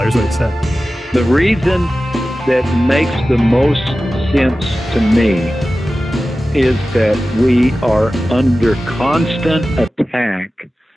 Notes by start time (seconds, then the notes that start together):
Already playing: C2 D4 F4 A4 A5
0.12 D1, snare, open hi-hat
0.63 D1, kick, crash
0.87 muted picked electric bass stroke
1.13 F1, snare, open hi-hat
1.38 C2, kick
1.63 D1 G5 C6, kick, open hi-hat
1.87 C2 C4 G4 C5 G5 C6
2.13 G5 C6, snare, open hi-hat
2.40 F5 A5
2.62 F1 C4 F4 C5 F5 A5, snare
2.89 F5 A5, snare
3.02 snare
3.12 D1 D4 F4 A4 D5 G5, high tom
3.38 D5 G5, high tom
3.50 mid tom
3.61 C2 C4 G4 C5 D5 G5, mid tom
3.87 D5, mid tom
3.99 mid tom
4.11 D1 D4 F4 A4, mid tom
4.37 floor tom
4.49 floor tom
4.60 D1 D2 A2 D3 A3 D4 F4 A4, kick, crash
4.86 D1 G4, open hi-hat
5.01 A4
5.11 D1 C5, snare, open hi-hat
5.37 D1, open hi-hat
5.61 F1 A4, kick, open hi-hat
5.77 G4
5.87 D1 F4, kick, open hi-hat
6.12 C2, snare, open hi-hat
6.27 snare
6.36 D1, open hi-hat
6.61 G1 G2 D3 G3 A#3 D4 G4 A#4, kick, open hi-hat
6.87 G1, open hi-hat
7.13 G1, snare, open hi-hat
7.39 G1, open hi-hat
7.63 A#1, kick, open hi-hat
7.88 G1, kick, open hi-hat
8.12 F2, snare, open hi-hat
8.27 snare
8.37 G1, open hi-hat
8.62 A#1 A#2 F3 A#3 D4 F4 A#4, kick, open hi-hat
8.88 A#1 G4, open hi-hat
9.02 A4
9.13 A#1 C5, snare, open hi-hat
9.39 A#1, open hi-hat
9.63 D2 A4, kick, open hi-hat
9.79 G4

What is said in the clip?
Here's what he said. The reason that makes the most sense to me is that we are under constant attack